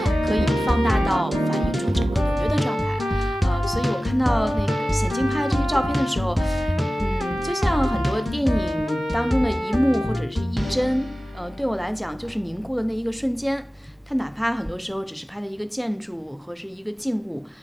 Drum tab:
CC |------------------------------|------------------------------|------------------------------|------------------------------|
HH |x--x--x--x--x--x--x--x--x--x--|x--x--x--x--x--x--x--x--x--x--|x--x--x--x--x--x--x--x--x--x--|x--x--x--x--x--x--x--x--x--x--|
SD |------o--------o-----o--o-----|---o--o-----------------o-----|---o--o-----------------o-----|------o-----------------o-----|
T2 |--------------------------o---|------------------------------|------------------------------|------------------------------|
FT |----------------------------o-|------------------------------|------------------------------|------------------------------|
BD |o-----------o-----------------|o-----------------o-----------|o-----------------o-----------|o-----------------o-----------|

CC |------------------------------|x-----------------------------|------------------------------|
HH |x--x--x--x--x--x--x--x--x--x--|------------------------------|------------------------------|
SD |------------------------------|o-----------------------------|------------------------------|
T2 |------------------------------|------------------------------|------------------------------|
FT |------------------------------|o-----------------------------|------------------------------|
BD |o-----------o-----------------|------------------------------|------------------------------|